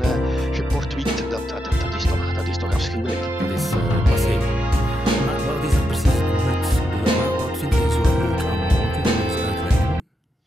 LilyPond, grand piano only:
<<
  \new Staff \with { instrumentName = "Grand piano" } { \time 6/8 \key f \phrygian \tempo 4. = 60 <bes c' e' g' c''>4 r8 <bes c' e' g' a' bes'>4 r8 | <c' f' a'>4 r8 <c' f' a'>4 r8 | \key bes \minor <aes bes des' f' bes'>4 r8 <aes bes des' f' aes'>4 r8 | <a bes c' ees' f' c''>4 r8 <bes c' ees' f' g' aes'>4 r8 |
<bes c' e' g' c''>4 r8 <bes c' e' g' c''>4 r8 | }
  \new Staff \with { instrumentName = "Grand piano" } { \clef bass \time 6/8 \key f \phrygian c4. r4. | r2. | \key bes \minor bes,4. r4. | r2. |
e4. r4. | }
>>